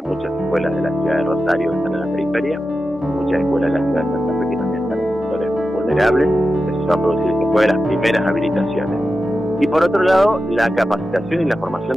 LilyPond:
<<
  \new Staff \with { instrumentName = "French horn" } { \time 3/4 \key d \major \tempo 4 = 60 e'2 d'4 | cis'4 b4 a4 | fis'8 r8 e'4 d'4 | a2 r4 | }
  \new Staff \with { instrumentName = "Harp" } { \time 3/4 \key d \major \tuplet 3/2 { d,8 fis8 d'8 a8 d'8 fis8 d'8 cis'8 d'8 } | \tuplet 3/2 { d,8 g8 e'8 a8 e'8 g8 e'8 d'8 e'8 } | \tuplet 3/2 { d,8 fis8 d'8 a8 d'8 fis8 b,,8 g8 <g d'>8 } | \tuplet 3/2 { a,,8 fis8 d'8 a8 d'8 fis8 a,,8 e8 <a cis'>8 } | }
>>